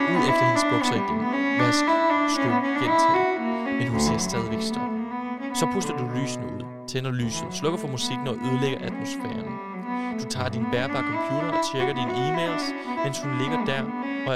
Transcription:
Already playing: C#4
0.16 B3
0.29 E4
0.55 D4
0.82 B3
0.95 G3
1.08 A3
1.21 B3
1.32 C#4
1.59 D4
1.87 E4
2.10 D4
2.37 C#4
2.50 B3
2.62 C#4
2.75 D4
2.88 E4
3.14 F#4
3.40 A#3
3.66 C#4
3.92 D2
4.07 E3
4.19 F#3
4.32 G3
4.45 A3
4.73 B3
4.87 A3
4.98 A#3
5.11 B3
5.40 C#4
5.53 B3
5.81 D3
6.09 B2
7.20 D2
7.33 E3
7.47 F#3
7.62 G3
7.73 A3
8.00 B3
8.25 A3
8.39 B3
8.67 C#4
8.79 F#3
8.92 C#4
9.20 B3
9.32 A3
9.47 G3
9.73 F#3
9.85 B3
10.11 A3
10.35 G2
10.51 A3
10.63 B3
10.75 C#4
10.89 D4
11.15 E4
11.41 D4
11.52 E4
11.80 F#4
11.95 B3
12.09 F#4
12.35 E4
12.47 D4
12.62 C#4
12.86 B3
12.96 E4
13.22 D4
13.47 B3
13.62 G3
13.75 A3
13.88 B3
14.02 C#4

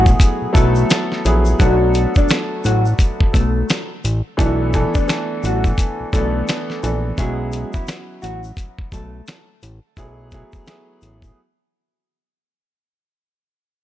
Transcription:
Already playing: A1 F#3 A3 B3 E4 G#4
0.06 kick, shaker
0.20 kick, closed hi-hat, shaker
0.42 B1
0.53 B1 F#3 A3 B3 E4 A4, kick, closed hi-hat, shaker
0.75 shaker
0.90 snare, closed hi-hat, shaker
1.12 snare
1.25 A#1 F#3 A3 B3 E4 G#4, closed hi-hat, shaker
1.45 shaker
1.59 B1 F#3 A3 B3 D4 F#4 A4, kick, closed hi-hat, shaker
1.94 closed hi-hat, shaker
2.15 D4 D5, kick, shaker
2.29 snare, closed hi-hat, shaker
2.64 A1 F#3 F#4, closed hi-hat, shaker
2.85 shaker
2.99 kick, closed hi-hat, shaker
3.21 B1, kick
3.33 B1 A3 A4, kick, closed hi-hat, shaker
3.69 snare, closed hi-hat, shaker
4.04 A1, closed hi-hat, shaker
4.37 B1 E3 A3 B3 D4 E4 A4, kick, closed hi-hat, shaker
4.73 E3 A3 B3 D4 A4, kick, closed hi-hat, shaker
4.94 D4 D5, kick, shaker
5.08 E3 A3 B3 D4 A4, snare, closed hi-hat, shaker
5.43 A1 F#3 F#4, closed hi-hat, shaker
5.64 kick, shaker
5.78 kick, closed hi-hat, shaker
6.00 B1
6.13 B1 E3 A3 B3 D4 A4, kick, closed hi-hat, shaker
6.48 snare, closed hi-hat, shaker
6.70 snare
6.83 A#1 E3 A3 B3 D4 A4, closed hi-hat, shaker
7.18 B1 F#3 G#3 B3 C#4 E4 F#4 G#4, kick, closed hi-hat, shaker
7.52 closed hi-hat, shaker
7.73 E3 E4, kick, shaker
7.87 snare, closed hi-hat, shaker
8.22 A1 F#3 F#4, closed hi-hat, shaker
8.43 shaker
8.57 kick, closed hi-hat, shaker
8.79 B1, kick
8.92 B1 A3 A4, kick, closed hi-hat, shaker
9.27 snare, closed hi-hat, shaker
9.62 A1, closed hi-hat, shaker
9.97 B1 F#3 A3 B3 E4 G#4, kick, closed hi-hat, shaker
10.31 F#3 A3 B3 E4 G#4, kick, closed hi-hat, shaker
10.52 kick, shaker
10.66 F#3 A3 B3 E4 G#4, snare, closed hi-hat, shaker
11.02 A1, closed hi-hat, shaker
11.22 kick, shaker

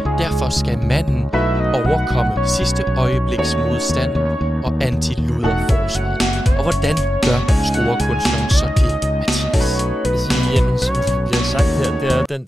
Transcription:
Already playing: G#3 C#4 D#4 C#5
0.05 C#2 G#4
0.31 C#2
0.56 C#2
0.82 C#2
1.08 C#2
1.33 B1 A3 D#4 F#4 B4 E5
1.60 D#5
1.85 B1 F#5
2.10 B1
2.36 B1 C#5
2.61 B1
2.87 B1
3.12 B1
3.38 D#2 A3 D#4 F#4 C#5
3.65 C#5
3.89 D#2
4.15 D#2 C#5
4.41 D#2
4.66 D#2
4.92 D#2
5.18 D#2
5.43 E1 A3 D#4 F#4 A4 F#5
5.68 F#1 A3 E4 F#4 C#5 E5, kick, closed hi-hat
5.94 F#1 F#5, closed hi-hat
6.20 F#1, snare, closed hi-hat
6.33 closed hi-hat
6.46 F#1 C#5, kick, closed hi-hat
6.72 F#1, closed hi-hat
6.84 closed hi-hat
6.97 F#1, closed hi-hat
7.23 F#1, snare, closed hi-hat
7.48 C#2 G#3 C#4 D#4 C#5 G#5, kick, open hi-hat
7.74 F#5, closed hi-hat
8.00 C#2 G#5, closed hi-hat
8.25 C#2, snare, closed hi-hat
8.38 closed hi-hat
8.51 C#2 D#5, kick, closed hi-hat
8.76 C#2, kick, closed hi-hat
8.89 closed hi-hat
9.02 C#2, closed hi-hat
9.28 C#2, snare, closed hi-hat
9.53 B1 A3 D#4 F#4 A4 C#5, kick, open hi-hat
9.60 B4
9.79 closed hi-hat
10.05 B1 B4, closed hi-hat
10.30 B1, snare, closed hi-hat
10.43 closed hi-hat
10.56 B1, kick, closed hi-hat
10.82 B1 C#5, closed hi-hat
10.95 closed hi-hat
11.07 B1, closed hi-hat
11.33 B1 C#5, snare, closed hi-hat
11.58 D#2 A3 D#4 F#4 C#5, kick, open hi-hat
11.84 C#5, closed hi-hat
12.10 D#2, closed hi-hat

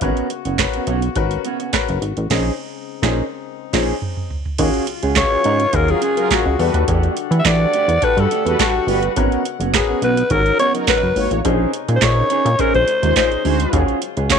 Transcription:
Already playing: E5
0.01 G#1 C#3 A#3 B3 C#4 F#4 A#4 B4, kick, closed hi-hat
0.17 closed hi-hat
0.30 muted clean electric guitar stroke, closed hi-hat
0.45 F#1 B3 C#4 F#4, closed hi-hat
0.58 C#4 F#4 A#4 B4, kick, snare, clap, closed hi-hat
0.73 B3 C#4 F#4, closed hi-hat
0.87 B1 B3 C#4 F#4, closed hi-hat
1.02 muted clean electric guitar stroke, closed hi-hat
1.16 G#1 C#4 F#4 A#4 B4, muted clean electric guitar stroke, kick, closed hi-hat
1.31 muted clean electric guitar stroke, closed hi-hat
1.45 B3 C#4 F#4, closed hi-hat
1.60 B3 C#4 F#4, closed hi-hat
1.73 C#4 F#4 A#4 B4, muted clean electric guitar stroke, kick, snare, clap, closed hi-hat
1.89 F#1, muted clean electric guitar stroke, closed hi-hat
2.02 G#1, closed hi-hat
2.17 A1, muted clean electric guitar stroke, closed hi-hat
2.30 A#1 G#3 C4 C#4 D#4 G#4 C5, kick, snare, crash
3.02 A#1 C#4 D#4 G#4 A#4 C5, kick, snare
3.73 A#1 C#4 D#4 G#4 C5, kick, snare, crash
4.02 mid tom
4.17 mid tom
4.30 floor tom
4.45 floor tom
4.58 D#2 C#3 F#3 G#3 C#4 F4 F#4 G#4, kick, closed hi-hat, crash
4.74 closed hi-hat
4.87 muted clean electric guitar stroke, closed hi-hat
5.03 C#2 C#4 F#4 G#4, closed hi-hat
5.16 C#4 F4 F#4 G#4 C#5, kick, snare, clap, closed hi-hat
5.31 C#4 F#4 G#4
5.44 G#2 C#4 F#4 G#4, closed hi-hat
5.60 muted clean electric guitar stroke, closed hi-hat
5.73 D#2 C#4 F4 F#4 G#4 A#4, muted clean electric guitar stroke, kick, closed hi-hat
5.88 F#3 F4 G#4 A#4, muted clean electric guitar stroke, closed hi-hat
6.01 C#4 F#4 G#4, closed hi-hat
6.17 F#3 C#4 F4 F#4 G#4 A#4, closed hi-hat
6.31 F#3 C#4 F4 F#4 G#4 A#4, muted clean electric guitar stroke, kick, snare, clap, closed hi-hat
6.46 C#2, muted clean electric guitar stroke
6.59 E2 D3 G3 A3 D4 F#4 G4 A4 B4 F#5, open hi-hat
6.74 D#2, closed hi-hat
6.88 E2 A3 D4 G4, kick, closed hi-hat
7.03 closed hi-hat
7.16 muted clean electric guitar stroke, closed hi-hat
7.31 E3 A3 D4 G4, closed hi-hat
7.39 E5
7.45 E3 D4 F#4 G4 A4 D5, muted clean electric guitar stroke, kick, snare, clap, closed hi-hat
7.60 A3 D4 A4
7.73 A3 D4 G4, closed hi-hat
7.88 E2, muted clean electric guitar stroke, closed hi-hat
8.02 D4 F#4 G4 A4 B4, muted clean electric guitar stroke, kick, closed hi-hat
8.17 G2 G3 F#4 A4 B4, muted clean electric guitar stroke, closed hi-hat
8.31 A3 D4 G4, closed hi-hat
8.45 E2 G3 A3 D4 F#4 A4 B4, closed hi-hat
8.59 G3 D4 F#4 G4 A4 B4, kick, snare, clap, closed hi-hat
8.75 muted clean electric guitar stroke
8.87 G1 G3 A3 D4 F#4 G4 B4, open hi-hat
9.03 muted clean electric guitar stroke, closed hi-hat
9.16 G#1 C#3 G#3 B3 C#4 F#4 A#4 B4, kick, closed hi-hat
9.32 closed hi-hat
9.45 muted clean electric guitar stroke, closed hi-hat
9.60 F#1 B3 C#4 F#4, closed hi-hat
9.73 C#4 F#4 G#4 A#4 B4, kick, snare, clap, closed hi-hat
9.89 B3 C#4 F#4
10.02 B1 B3 C#4 F#4 B4, closed hi-hat
10.17 muted clean electric guitar stroke, closed hi-hat
10.30 G#1 C#4 F#4 A#4 C#5, muted clean electric guitar stroke, kick, closed hi-hat
10.46 F#3 D#4 A#4, closed hi-hat
10.59 B3 C#4 F#4 C#5, closed hi-hat
10.74 F#3 B3 C#4 D#4 F#4 A#4, closed hi-hat
10.87 F#3 C#4 D#4 F#4 A#4 B4, muted clean electric guitar stroke, kick, snare, clap, closed hi-hat
11.03 F#1, muted clean electric guitar stroke
11.16 G#1 A#3 F#4 C#5, open hi-hat
11.31 A1, muted clean electric guitar stroke, closed hi-hat
11.45 A#1 C3 C#3 G#3 C#4 D#4 G#4 C5, kick, closed hi-hat
11.73 muted clean electric guitar stroke, closed hi-hat
11.88 A#2 C#4 D#4 G#4, closed hi-hat
11.96 C5
12.01 A#2 C#4 D#4 G#4 C5 C#5, muted clean electric guitar stroke, kick, snare, clap, closed hi-hat
12.17 C#4 D#4 A#4
12.30 C#4 D#4 G#4, closed hi-hat
12.45 A#2, muted clean electric guitar stroke, closed hi-hat
12.59 C#4 D#4 G#4 A#4 C5, kick, closed hi-hat
12.73 A#1 G#3 F4 C5, muted clean electric guitar stroke, closed hi-hat
12.87 muted clean electric guitar stroke, closed hi-hat
13.02 D#2 G#3 C#4 D#4 F4 A#4 C5, closed hi-hat
13.16 G#3 C#4 D#4 F4 G#4 C5, kick, snare, clap, closed hi-hat
13.31 muted clean electric guitar stroke, closed hi-hat
13.44 D2 G#3 C#4 D#4 F#4 G#4 C5, open hi-hat
13.60 muted clean electric guitar stroke, closed hi-hat
13.73 D#2 F#3 C#4 F4 F#4 G#4, kick, closed hi-hat
13.88 closed hi-hat
14.01 muted clean electric guitar stroke, closed hi-hat
14.17 C#2 C#4 F#4 G#4, closed hi-hat
14.30 C#4 F4 F#4 G#4 C#5, muted clean electric guitar stroke, kick, snare, clap, closed hi-hat

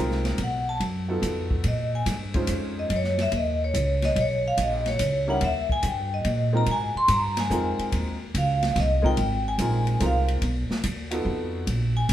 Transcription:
Already playing: C2 G#3 C4 D#4 F4 A#4
0.11 snare
0.24 snare, ride
0.38 B1, kick, ride
0.43 F#5
0.69 A5
0.80 F#2, kick, ride
1.08 B3 D#4 F4 F#4 A4
1.22 F2, kick, hi-hat pedal, ride
1.51 kick
1.64 A#2, kick, ride
1.68 D#5
1.95 G#5
2.06 G2, kick, snare, hi-hat pedal, ride
2.34 G#3 C#4 D#4 F4 C5, kick, ride
2.47 F2, kick, hi-hat pedal, ride
2.79 D#5
2.90 F#2, kick, ride
2.96 C#5
3.04 snare
3.18 E5, snare, ride
3.32 D#2, kick, ride
3.37 D#5
3.64 C#5
3.74 C#2, kick, hi-hat pedal, ride
4.02 D#5, snare, ride
4.16 B1, kick, ride
4.21 C#5
4.48 F5
4.58 A#1, kick, hi-hat pedal, ride
4.62 D#5
4.86 C#5, snare, ride
4.99 C#2, kick, hi-hat pedal, ride
5.27 G3 C#4 D#4 E4 A#4 F#5
5.41 D#2 E5, kick, ride
5.70 G#5, kick
5.83 G2, kick, hi-hat pedal, ride
5.88 G5
6.14 D#5
6.25 A#2, kick, ride
6.53 G#3 C4 D#4 F4 A#4
6.57 A#5
6.66 G#2, kick, ride
6.71 G#5
6.95 C6, muted upright bass stroke
7.08 G2, kick, hi-hat pedal, ride
7.13 A#5
7.37 G#5, snare, ride
7.50 F2 G#3 C4 D#4 F4 A#4, kick, hi-hat pedal
7.79 muted upright bass stroke, ride
7.92 D#2, kick, ride
8.34 C#2 F5, kick, hi-hat pedal, ride
8.63 snare, ride
8.76 C2, kick, snare, ride
8.80 D#5
9.02 G#3 C4 D#4 F4 A#4 G5, kick
9.17 G#1, kick, ride
9.48 G#5
9.58 A#1 G#3 C4 D#4 F4 A#4, kick, hi-hat pedal, ride
9.87 ride
10.00 C2 G#3 C4 D#4 F4 A#4, kick, hi-hat pedal, ride
10.06 F5
10.28 ride
10.42 B1, kick, ride
10.69 muted upright bass stroke, snare
10.84 D#2, kick, hi-hat pedal, ride
11.11 B3 D#4 F4 F#4 A4, ride
11.25 F2, kick
11.67 A#1, kick, ride
11.97 G#5
12.09 C2, kick, hi-hat pedal, ride

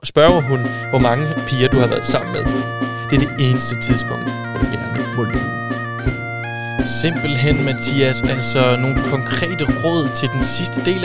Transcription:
0.28 A#2 A#3 D5, concert bass drum, snare
0.40 F5
0.48 D#5
0.64 snare
0.83 F5
1.00 D#5, concert bass drum, snare
1.19 D5
1.36 snare
1.72 A#4, concert bass drum, snare
1.92 G#4
2.09 snare
2.23 D5
2.27 C5
2.34 F5
2.38 D#5
2.45 D5, concert bass drum, snare
2.81 snare
3.09 D#5 F5
3.17 D5, concert bass drum, snare
3.28 F5
3.36 D#5
3.54 snare
3.72 F5
3.90 D#5, concert bass drum, snare
4.08 D5
4.26 C5, snare
4.45 A#4
4.56 C5
4.62 A#4, concert bass drum, snare
4.80 snare
4.95 D5 F5, snare
5.05 C5
5.13 D5
5.30 F5
5.34 D#5, concert bass drum, snare
5.70 D5, snare
5.78 D#5
5.85 D5
5.99 G5
6.06 F5, concert bass drum, snare
6.44 G#5
6.79 G5, concert bass drum, snare
7.12 A5, snare
7.16 F5
7.50 concert bass drum, snare
7.69 G5, snare
7.76 F5
7.87 snare
8.23 concert bass drum, snare
8.28 D#5 G5
8.36 F5
8.60 snare
8.96 D5, concert bass drum, snare
9.07 F5
9.15 D#5
9.32 snare
9.51 F5
9.65 D#5 G5, concert bass drum, snare
9.88 D5
10.04 snare
10.24 C5
10.41 A#4, concert bass drum, snare
10.59 snare
10.77 snare
10.95 snare

